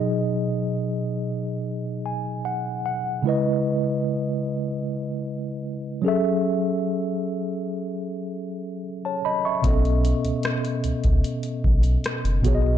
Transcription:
<<
  \new Staff \with { instrumentName = "Tine electric piano" } { \time 4/4 \key fis \dorian \tempo 4 = 75 << { r2 r8 gis''8 fis''8 fis''8 | r1 | r2. r16 <cis'' a''>16 <dis'' b''>16 <e'' cis'''>16~ | <e'' cis'''>16 r2. r8. | } \\ { <b, fis dis' gis' dis''>2.~ <b, fis dis' gis' dis''>8 r8 | <cis gis e' b' dis''>2.~ <cis gis e' b' dis''>8 <fis cis' gis' a' e''>8~ | <fis cis' gis' a' e''>2.~ <fis cis' gis' a' e''>8 r8 | <b, b cis' a' dis''>2.~ <b, b cis' a' dis''>8 <b, b fis' gis' cis'' dis''>8 | } >> }
  \new Staff \with { instrumentName = "Sub bass" } { \clef bass \time 4/4 \key fis \dorian r1 | r1 | r1 | b,,8. cis,16 r8 cis,16 cis,16 r8 b,,8 r16 fis,,16 b,,8 | }
  \new DrumStaff \with { instrumentName = "Drums" } \drummode { \time 4/4 r4 r4 r4 r4 | r4 r4 r4 r4 | r4 r4 r4 r4 | <hh bd>16 hh16 hh16 hh16 <hh ss>16 hh16 hh16 <hh bd>16 hh16 hh16 bd16 hh16 <hh ss>16 hh16 <hh bd>8 | }
>>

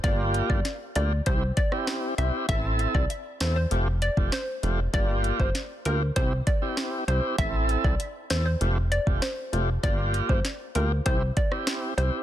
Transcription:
<<
  \new Staff \with { instrumentName = "Synth pluck" } { \time 4/4 \key g \dorian \tempo 4 = 98 d''8 r16 d''16 r8 d''16 r16 c''16 r16 d''16 r8. e''16 r16 | e''16 r8 d''16 r8 c''16 c''16 r8 d''16 r16 c''8. r16 | d''8 r16 c''16 r8 bes'16 r16 c''16 r16 d''16 r8. c''16 r16 | e''16 r8 d''16 r8 c''16 c''16 r8 d''16 r16 c''8. r16 |
d''8 r16 c''16 r8 bes'16 r16 c''16 r16 d''16 r8. c''16 r16 | }
  \new Staff \with { instrumentName = "Tonewheel organ" } { \time 4/4 \key g \dorian <bes f' g'>4 r8 <bes f' g'>16 r16 <c' e' g'>16 r8 <c' e' g'>8. <c' e' g'>8 | <c' e' a'>4 r8 <c' e' a'>16 r16 <a f' g'>16 r8 <a f' g'>16 r8 <a f' g'>16 r16 | <bes f' g'>4 r8 <bes f' g'>16 r16 <c' e' g'>16 r8 <c' e' g'>8. <c' e' g'>8 | <c' e' a'>4 r8 <c' e' a'>16 r16 <a f' g'>16 r8 <a f' g'>16 r8 <a f' g'>16 r16 |
<bes f' g'>4 r8 <bes f' g'>16 r16 <c' e' g'>16 r8 <c' e' g'>8. <c' e' g'>8 | }
  \new Staff \with { instrumentName = "Analog synth bass" } { \clef bass \time 4/4 \key g \dorian g,,8. g,,16 r8 d,8 c,8 r4 c,16 r16 | a,,8. c,16 r8 e,8 f,,8. f,,16 r8 f,,8 | g,,8. g,,16 r8 d,8 c,8 r4 c,16 r16 | a,,8. c,16 r8 e,8 f,,8. f,,16 r8 f,,8 |
g,,8. g,,16 r8 d,8 c,8 r4 c,16 r16 | }
  \new DrumStaff \with { instrumentName = "Drums" } \drummode { \time 4/4 <hh bd>8 hh16 bd16 <hh sn>8 hh8 <hh bd>8 <hh bd>16 ss16 <hh ss sn>8 hh8 | <hh bd>8 hh16 bd16 hh8 <hh ss sn>8 hh8 hh16 bd16 <hh ss sn>8 hh8 | <hh bd>8 hh16 bd16 <hh sn>8 hh8 <hh bd>8 <hh bd>8 <hh ss sn>8 hh8 | <hh bd>8 hh16 bd16 hh8 <hh ss sn>8 hh8 hh16 bd16 <hh ss sn>8 hh8 |
<hh bd>8 hh16 bd16 <hh sn>8 hh8 <hh bd>8 <hh bd>16 ss16 <hh ss sn>8 hh8 | }
>>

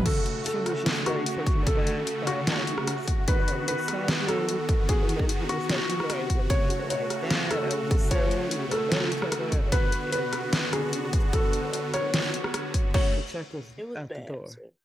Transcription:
<<
  \new Staff \with { instrumentName = "Felt piano" } { \time 4/4 \key fis \minor \tempo 4 = 149 a'4 a'4. fis'4. | a'4. fis'2~ fis'8 | b'4 b'4. a'4. | gis'4. fis'2~ fis'8 |
cis''4 cis''4. a'4. | cis''4. a'2~ a'8 | b'4 b'4. gis'4. | a'4. cis''2~ cis''8 |
cis''8 r2. r8 | }
  \new Staff \with { instrumentName = "Supersaw synth" } { \time 4/4 \key fis \minor << { fis'1~ | fis'1~ | fis'1~ | fis'1~ |
fis'1~ | fis'1 | fis'1~ | fis'1 |
<cis a fis'>8 r2. r8 | } \\ { <cis a>1~ | <cis a>1 | <dis b>1~ | <dis b>1 |
<cis a>1~ | <cis a>1 | <d b>1~ | <d b>1 |
r1 | } >> }
  \new DrumStaff \with { instrumentName = "Drums" } \drummode { \time 4/4 <cymc hh bd>8 hh8 hh8 <hh ss>8 <hh sn>8 <hh ss>8 hh8 <hh bd>8 | <hh bd>8 hh8 hh8 <hh ss>8 <hh sn>8 hh16 ss16 <hh ss>8 <hh bd>8 | <hh bd>8 hh8 hh8 <hh ss>8 <hh sn>8 <hh ss>8 hh8 <hh bd>8 | <hh bd>8 hh16 bd16 hh8 <hh ss>8 <hh sn>8 hh16 ss16 <hh ss>8 <hh bd>8 |
<hh bd>8 hh8 hh8 <hh ss>8 <hh sn>8 <hh ss>8 hh8 <hh bd>8 | <hh bd>8 hh8 hh8 <hh ss>8 <hh sn>8 hh16 ss16 <hh ss>8 <hh bd>8 | <hh bd>8 hh8 hh8 <hh ss>8 <hh sn>8 <hh ss>8 hh8 <hh bd>8 | <hh bd>8 hh8 hh8 <hh ss>8 <hh sn>8 hh16 ss16 <hh ss>8 <hh bd>8 |
<cymc bd>4 r4 r4 r4 | }
>>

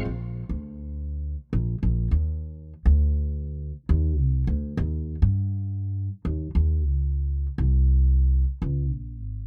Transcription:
\new Staff \with { instrumentName = "Upright bass" } { \clef bass \time 4/4 \key bes \mixolydian \tempo 4 = 102 bes,,8. d,4. r16 bes,,8 bes,,8 ees,8~ | ees,8. d,4. r16 ees,8 c,8 d,8 | ees,8. g,4. r16 ees,8 ees,8 des,8~ | des,8. c,4. r16 des,8 bes,,8 aes,,8 | }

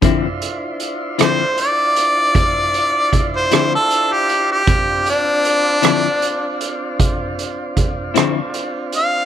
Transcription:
<<
  \new Staff \with { instrumentName = "Harmonica" } { \time 12/8 \key d \minor \tempo 4. = 52 r4. c''8 d''2~ d''16 c''8 a'8 g'8 g'16~ | g'8 d'2 r2. f''8 | }
  \new Staff \with { instrumentName = "Tonewheel organ" } { \time 12/8 \key d \minor <d' e' f' c''>1. | <c' d' f'>1. | }
  \new Staff \with { instrumentName = "Clean electric guitar" } { \clef bass \time 12/8 \key d \minor <d f c' e'>8 r4 <d f c' e'>8 r2 r8 <d f c' e'>8 r4 | r4. <d f c' e'>8 r2 r8 <d f c' e'>8 r4 | }
  \new DrumStaff \with { instrumentName = "Drums" } \drummode { \time 12/8 <hh bd>8 hh8 hh8 <hh ss>8 hh8 hh8 <hh bd>8 hh8 <hh bd>8 <hh ss>8 hh8 hh8 | <hh bd>8 hh8 hh8 <hh ss>8 hh8 hh8 <hh bd>8 hh8 <hh bd>8 <hh ss>8 hh8 hh8 | }
>>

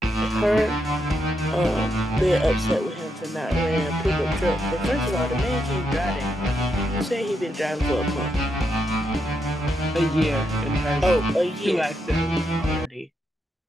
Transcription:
<<
  \new Staff \with { instrumentName = "Overdriven electric guitar" } { \clef bass \time 4/4 \key a \mixolydian \tempo 4 = 112 a,4 d4 dis4 a,4 | d8 a,8 r4. e4 dis8 | g,4 b,4 cis4 g,4 | b,8 g,8 r4. d4 cis8 |
a,4 d4 dis4 a,4 | d8 a,8 r4. e4 dis8 | }
  \new Staff \with { instrumentName = "Fingered electric bass" } { \clef bass \time 4/4 \key a \mixolydian a,,4 d,4 dis,4 a,,4 | d,8 a,,8 r4. e,4 dis,8 | g,,4 b,,4 cis,4 g,,4 | b,,8 g,,8 r4. d,4 cis,8 |
a,,4 d,4 dis,4 a,,4 | d,8 a,,8 r4. e,4 dis,8 | }
  \new DrumStaff \with { instrumentName = "Drums" } \drummode { \time 4/4 <hho bd>8 hho16 sn16 <hho sn>8 hho8 <hho bd>8 hho8 <hho sn>8 hho8 | <hho bd>8 <hho bd>16 sn16 <hho sn>8 hho8 hho8 <hho bd>8 <hho sn>8 <hho bd>8 | <hho bd>8 hho8 <hho sn>8 hho8 <hho bd>8 hho8 <hho sn>8 hho8 | <hho bd>8 <hho bd>8 <hho sn>8 hho8 hho8 <hho bd>8 <hho sn>8 <hho bd>8 |
<hho bd>8 hho16 sn16 <hho sn>8 hho8 <hho bd>8 hho8 <hho sn>8 hho8 | <hho bd>8 <hho bd>8 <hho sn>8 hho8 hho8 <hho bd>8 <hho sn>8 <hho bd>8 | }
>>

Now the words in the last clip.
her um being upset with him for not renting a pickup truck. And first of all, the man can't drive that good. You say he been driving for a month. A year and has oh a year. two accidents already.